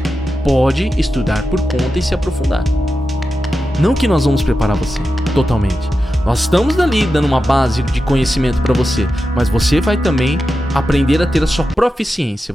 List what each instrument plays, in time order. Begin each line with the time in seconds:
Already playing: sub bass C#2, synth drone C#3 E3 D#4
0.05 snare, closed hi-hat
0.27 snare, closed hi-hat
0.48 sub bass C#2, closed hi-hat
0.70 closed hi-hat
0.92 sub bass E1, kick, closed hi-hat
1.14 closed hi-hat
1.27 kick, snare
1.36 closed hi-hat
1.57 sub bass C#2, closed hi-hat
1.70 finger snap
1.79 snare, closed hi-hat
2.00 sub bass C#2, closed hi-hat
2.14 kick
2.23 closed hi-hat
2.44 kick, closed hi-hat
2.66 sub bass C#2, kick, closed hi-hat
2.88 closed hi-hat
3.09 closed hi-hat
3.22 finger snap
3.31 closed hi-hat
3.44 finger snap
3.53 snare, closed hi-hat
3.75 snare, closed hi-hat
3.96 sub bass C#2, closed hi-hat
4.18 closed hi-hat
4.40 sub bass E1, kick, closed hi-hat
4.61 closed hi-hat
4.74 kick, snare
4.83 closed hi-hat
4.96 finger snap
5.05 sub bass C#2, closed hi-hat
5.18 finger snap
5.26 snare, closed hi-hat
5.48 closed hi-hat
5.61 kick
5.70 closed hi-hat
5.92 sub bass B1, kick, closed hi-hat
6.14 sub bass C#2, synth drone B3, kick, closed hi-hat
6.35 closed hi-hat
6.57 closed hi-hat
6.70 finger snap
6.79 closed hi-hat
6.92 finger snap
7.01 snare, closed hi-hat
7.23 snare, closed hi-hat
7.44 sub bass C#2, closed hi-hat
7.66 closed hi-hat
7.88 sub bass E1, kick, closed hi-hat
8.09 closed hi-hat
8.22 kick, snare
8.31 closed hi-hat
8.53 sub bass C#2, closed hi-hat
8.66 finger snap
8.75 snare, closed hi-hat
8.96 sub bass C#2, closed hi-hat
9.09 kick
9.18 closed hi-hat
9.40 kick, closed hi-hat
9.61 sub bass C#2, kick, closed hi-hat
9.83 closed hi-hat
10.05 closed hi-hat
10.18 finger snap
10.27 closed hi-hat
10.40 finger snap
10.49 snare, closed hi-hat
10.70 snare, closed hi-hat
10.92 sub bass C#2, closed hi-hat
11.14 closed hi-hat
11.35 sub bass E1, kick, closed hi-hat
11.57 closed hi-hat
11.70 kick, snare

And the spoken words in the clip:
pode estudar por conta e se aprofundar. Não que nós vamos preparar você totalmente. Nós estamos ali dando uma base de conhecimento para você, mas você vai também aprender a ter a sua proficiência.